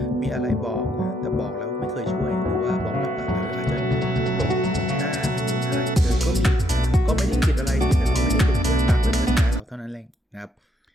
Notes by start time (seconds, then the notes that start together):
Already playing: B3 F#4 A4 D5
0.00 high conga, shaker
0.10 B3 B4, muted conga, shaker
0.25 high conga, shaker
0.35 B3, muted conga, shaker
0.49 A3, high conga, low conga, shaker
0.59 B4, shaker
0.73 B3, muted conga, shaker
0.84 high conga, low conga, shaker
0.98 F#3, muted conga, shaker
1.09 shaker
1.22 muted conga, shaker
1.32 B3, high conga, shaker
1.46 muted conga, shaker
1.58 shaker
1.72 shaker
1.81 F#4, muted conga, shaker
1.96 shaker
2.06 B2 F#3 A3 C#4 F#4 A4 E5, muted conga, shaker
2.20 high conga, shaker
2.30 F#3, muted conga, shaker
2.44 E3, low conga, shaker
2.55 F#4, shaker
2.68 F#3, muted conga, shaker
2.79 low conga, shaker
2.93 C#3, muted conga, shaker
3.04 shaker
3.17 muted conga, shaker
3.28 F#3, low conga, shaker
3.42 muted conga, shaker
3.53 shaker
3.66 high conga, shaker
3.76 C#4, muted conga, shaker
3.91 high conga, shaker
4.01 F#3, muted conga, shaker
4.16 high conga, shaker
4.26 F#3, muted conga, shaker
4.39 E3, high conga, low conga, shaker
4.50 F#4, shaker
4.64 F#3, muted conga, shaker
4.74 high conga, low conga, shaker
4.88 C#3, muted conga, shaker
4.99 shaker
5.13 muted conga, shaker
5.23 F#3, high conga, shaker
5.37 muted conga, shaker
5.48 shaker
5.62 shaker
5.72 C#4, muted conga, shaker
5.87 shaker
5.96 B1 A3 B3 D4, kick, mid tom, crash, shaker
6.10 F#4, shaker
6.20 B4, open hi-hat, shaker
6.35 A1, shaker
6.45 F#4, finger snap, kick, clap, shaker
6.59 mid tom, shaker
6.69 B1 A3 D4 B4, open hi-hat, shaker
6.84 shaker
6.94 F#4, kick, shaker
7.07 B1 A3, shaker
7.18 finger snap, open hi-hat, shaker
7.32 B1 B3, shaker
7.42 finger snap, kick, clap, shaker
7.57 shaker
7.67 B1, open hi-hat, shaker
7.81 A3 D4 F#4 D5, shaker
7.91 B1 B3, kick, mid tom, shaker
8.05 F#4, shaker
8.15 B4, open hi-hat, shaker
8.30 A1, shaker
8.40 F#4, finger snap, kick, clap, shaker
8.54 mid tom, shaker
8.64 B1 A3 D4 B4, open hi-hat, shaker
8.79 shaker
8.89 F#4, kick, clap, shaker
9.03 B1 A3, shaker
9.13 A3 D4 B4, finger snap, open hi-hat, shaker
9.27 B1 A3 B3 D4 B4, shaker
9.37 finger snap, kick, clap, shaker
9.52 shaker